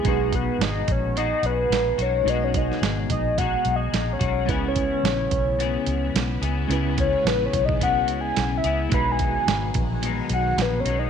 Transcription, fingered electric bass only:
X:1
M:4/4
L:1/8
Q:"Swing 16ths" 1/4=108
K:B
V:1 name="Fingered electric bass" clef=bass
B,,,2 G,,, A,,,2 B,,, A,,, B,,, | B,,,2 G,,, A,,,2 B,,, A,,, B,,, | C,,2 A,,, B,,,2 C,, B,,, C,, | C,,2 A,,, B,,,2 C,, B,,, C,, |
B,,,2 G,,, A,,,2 B,,, A,,, B,,, |]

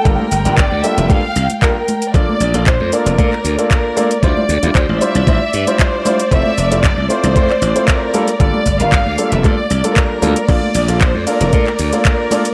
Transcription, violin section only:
X:1
M:4/4
L:1/16
Q:1/4=115
K:Gdor
V:1 name="Violin section"
B4 d2 e2 f4 B4 | d4 c2 B6 B4 | d4 c2 e6 c4 | e4 d2 c6 B4 |
d3 f4 e d4 B4 | d4 c2 B6 B4 |]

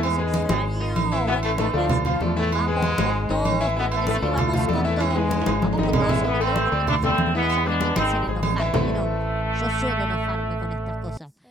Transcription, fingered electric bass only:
X:1
M:4/4
L:1/8
Q:1/4=193
K:Am
V:1 name="Fingered electric bass" clef=bass
E,,3 ^G,,,3 A,,,2- | A,,,3 D,,3 E,,2- | E,,3 ^G,,,2 G,,, A,,,2- | A,,,3 D,,3 E,,2- |
E,,3 ^G,,,2 G,,, A,,,2- | A,,,3 D,,3 E,,2- | E,,3 ^G,,,2 G,,, A,,,2 | A,,,8- |
A,,,8 |]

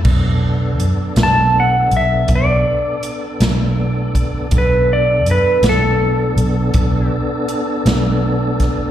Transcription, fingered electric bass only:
X:1
M:12/8
L:1/8
Q:3/8=54
K:Bm
V:1 name="Fingered electric bass" clef=bass
B,,,2 F,, B,,,2 B,,, B,,, z2 B,,,3 | B,,,2 F,, B,,,2 B,,, B,,, z2 B,,,3 |]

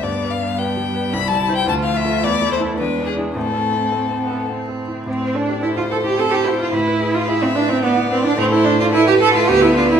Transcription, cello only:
X:1
M:3/4
L:1/16
Q:1/4=108
K:Am
V:1 name="Cello"
G,12 | A,8 ^G,4 | A,4 A,2 B,2 C4 | C2 D2 E F A G A G E F |
E3 F E C D C B,2 C D | C E D F E G A F G E F E |]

